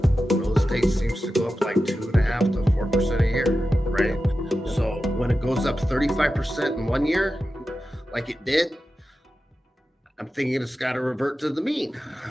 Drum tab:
HH |--x---x---x---x-|--x---x---x---x-|--x---x---x---x-|--x---x---x---x-|
SH |xxxxxxxxxxxxxxxx|----------------|----------------|----------------|
CL |------x-x-----x-|------x--x------|------x-x-----x-|----------------|
SD |----r-------r---|----------------|----------------|----------------|
T2 |o---------------|----------------|----------------|----------------|
BD |o---o-----------|o---o---o---o---|o---o---o---o---|o---o---o---o---|

HH |--x---x---x---x-|
SH |----------------|
CL |----------------|
SD |----------------|
T2 |----------------|
BD |o---o---o---o---|